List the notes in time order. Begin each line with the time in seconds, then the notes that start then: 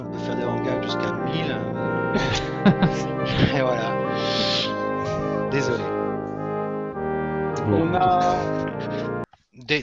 0.02 A#1 F3 G3 D4
0.89 F4
1.16 A#1 E3 G3 C4 G4
1.73 E3 G3 C4 A#4
2.32 C2 D#3 G3 C4 G4
3.18 D5
3.47 D#3 G3 C4 C5
4.05 A#1 D5
4.62 G#1 D#3 G#3 C4 C5
5.06 D#5
5.20 D5
5.34 C5
5.50 A#4
5.78 D#3 G#3 C4 G#4
6.08 G4
6.35 D#3 G#3 C4 G#4
6.93 D#2 D#3 G3 A#3 G4
7.52 G1 G#4
7.66 G4
7.81 F4
8.10 G#1 D#3 G#3 C4 D#4
8.70 A#1 D3 G#3 A#3 D4
8.85 D#4
9.03 F4